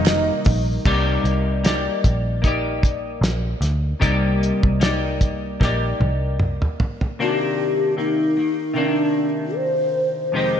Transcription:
Already playing: picked electric bass F1, clean electric guitar C3 G3 A#3 D#4 G4 D#5, analog synth pad D#3 A#3 D#4, ocarina D#5
0.06 snare, clap, closed hi-hat
0.45 picked electric bass A#1, kick, open hi-hat
0.85 picked electric bass C2, clean electric guitar C3 G3 A#3 D#4 G4 D5, kick, crash
1.24 picked electric bass C2, closed hi-hat
1.64 clean electric guitar A#3 D#4 G4 D5, snare, closed hi-hat
2.04 picked electric bass A#1, kick, closed hi-hat
2.42 clean electric guitar A#3 D#4, kick, closed hi-hat
2.46 clean electric guitar G4 D5
2.83 kick, closed hi-hat
3.21 picked electric bass A#1, snare, closed hi-hat
3.61 picked electric bass D2, snare, closed hi-hat
4.00 picked electric bass C2, clean electric guitar C3 G3 A#3 D#4 G4 D5, kick, closed hi-hat
4.43 closed hi-hat
4.63 picked electric bass C2, kick
4.80 clean electric guitar A#3 D#4 G4 D5, snare, closed hi-hat
5.21 kick, closed hi-hat
5.60 picked electric bass A#1, clean electric guitar A#3 D#4 G4, kick, snare
5.65 clean electric guitar D5
6.00 picked electric bass C2, high tom
6.40 mid tom
6.62 mid tom
6.80 floor tom
7.01 floor tom
7.19 clean electric guitar C3 D#3 A#3 D4, ocarina F#4
7.34 ocarina G4
7.97 clean electric guitar C3 D#3 A#3, ocarina D#4
8.37 clean electric guitar D#3 A#3
8.73 clean electric guitar C3 D#3 A#3 D4, ocarina C#4
8.89 ocarina D4
9.56 ocarina C5
10.32 clean electric guitar F2 C3 D#3 G#3 D#4, ocarina C5
10.36 clean electric guitar G4

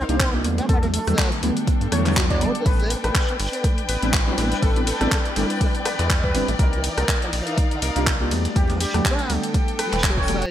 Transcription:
Already playing: string section D#4 A#4 D5 F5, soft synth lead C5
0.09 analog synth bass C2, synth stab A#3 D4 D#4 F4 G4, snare, closed hi-hat
0.20 kick, snare, clap, closed hi-hat
0.33 synth stab A#3 D4 D#4 F4 G4
0.44 analog synth bass E2, synth stab D3 F#3 G3 A3 B3, string section D4, closed hi-hat, open hi-hat
0.58 snare, closed hi-hat
0.69 analog synth bass E2, soft synth lead A4, kick, closed hi-hat
0.83 synth stab D3 F#3 G3 A3 B3, snare, closed hi-hat
0.94 soft synth lead A4, closed hi-hat, open hi-hat
1.00 string section A4
1.07 analog synth bass E2, synth stab D3 F#3 G3 A3 B3, cross-stick, snare, closed hi-hat
1.18 kick, snare, clap, closed hi-hat
1.30 string section G5, closed hi-hat
1.43 analog synth bass D2, synth stab D3 F#3 G3 A3 B3, closed hi-hat, open hi-hat
1.57 closed hi-hat
1.67 kick, closed hi-hat
1.81 analog synth bass G2, closed hi-hat
1.92 analog synth bass E2, synth stab D3 F#3 G3 A3 B3, soft synth lead C#5, cross-stick, closed hi-hat, open hi-hat
2.06 synth stab D3 F#3 G3 A3 B3, snare, clap, closed hi-hat
2.16 synth stab D3 F#3 G3 A3 B3, kick, snare, clap, closed hi-hat
2.30 soft synth lead D5, kick, snare, closed hi-hat
2.41 synth stab D3 F#3 G3 A3 B3, closed hi-hat, open hi-hat
2.55 closed hi-hat
2.66 analog synth bass A1, soft synth lead B4, kick, closed hi-hat, ride
2.79 string section B4, closed hi-hat
2.90 closed hi-hat, open hi-hat, ride
3.04 analog synth bass A1, soft synth lead B4, cross-stick, closed hi-hat
3.12 string section D5, kick, snare, clap, closed hi-hat
3.29 closed hi-hat
3.40 analog synth bass G1, open hi-hat, ride
3.53 closed hi-hat
3.64 kick, closed hi-hat, ride
3.78 closed hi-hat
3.89 analog synth bass A1, soft synth lead B4, closed hi-hat, open hi-hat, ride
4.02 analog synth bass A1, synth stab G3 B3 C4 D4 E4, snare, closed hi-hat
4.13 kick, snare, clap, closed hi-hat, ride
4.27 synth stab G3 B3 C4 D4 E4
4.38 analog synth bass A1, synth stab G3 B3 C4 D4 E4, snare, closed hi-hat, open hi-hat, ride
4.52 closed hi-hat
4.62 analog synth bass A1, soft synth lead A4, kick, closed hi-hat, open hi-hat, ride
4.76 synth stab G3 B3 C4 D4 E4, closed hi-hat
4.87 soft synth lead A4, closed hi-hat, open hi-hat, ride
5.01 analog synth bass A1, synth stab G3 B3 C4 D4 E4, cross-stick, closed hi-hat
5.12 kick, snare, clap, closed hi-hat
5.25 closed hi-hat
5.36 analog synth bass G1, synth stab G3 B3 C4 D4 E4, snare, closed hi-hat, open hi-hat, ride
5.50 closed hi-hat
5.61 kick, closed hi-hat, open hi-hat, ride
5.75 closed hi-hat
5.85 soft synth lead B4, cross-stick, closed hi-hat, open hi-hat, ride
5.99 analog synth bass E2, clap, closed hi-hat
6.10 kick, snare, clap, closed hi-hat
6.24 soft synth lead B4, kick, snare
6.34 analog synth bass G1, synth stab G3 B3 C4 D4 E4, closed hi-hat, open hi-hat, ride
6.48 analog synth bass A1, closed hi-hat
6.59 analog synth bass C2, string section D#4, soft synth lead A#4, kick, closed hi-hat, ride
6.73 closed hi-hat
6.82 string section A#4, closed hi-hat, open hi-hat, ride
6.98 analog synth bass C2, soft synth lead A#4, cross-stick, closed hi-hat
7.08 kick, snare, clap, closed hi-hat, ride
7.22 closed hi-hat
7.33 analog synth bass A#1, open hi-hat, ride
7.37 string section F5
7.47 closed hi-hat
7.58 kick, closed hi-hat, ride
7.71 closed hi-hat
7.82 analog synth bass C2, soft synth lead A#4, closed hi-hat, open hi-hat, ride
7.96 analog synth bass C2, synth stab A#3 D4 D#4 F4 G4, snare, closed hi-hat
8.07 kick, snare, clap, closed hi-hat
8.20 synth stab A#3 D4 D#4 F4 G4
8.31 analog synth bass E2, synth stab D3 F#3 G3 A3 B3, string section D4, closed hi-hat, open hi-hat, ride
8.45 snare, closed hi-hat
8.56 analog synth bass E2, soft synth lead G4, kick, closed hi-hat, ride
8.70 synth stab D3 F#3 G3 A3 B3, snare, closed hi-hat
8.81 soft synth lead G4, closed hi-hat, open hi-hat, ride
8.94 analog synth bass E2, synth stab D3 F#3 G3 A3 B3, cross-stick, snare, closed hi-hat
9.05 kick, snare, clap, closed hi-hat, ride
9.17 string section A4, closed hi-hat
9.29 analog synth bass D2, synth stab D3 F#3 G3 A3 B3, string section G5, closed hi-hat, open hi-hat, ride
9.43 closed hi-hat
9.54 kick, closed hi-hat, ride
9.68 closed hi-hat
9.79 soft synth lead B4, cross-stick, closed hi-hat, open hi-hat, ride
9.93 analog synth bass E1, snare, clap, closed hi-hat
10.03 kick, snare, clap, closed hi-hat, ride
10.17 soft synth lead C#5, kick, snare
10.28 synth stab D3 F#3 G3 A3 B3, closed hi-hat, open hi-hat, ride
10.42 closed hi-hat

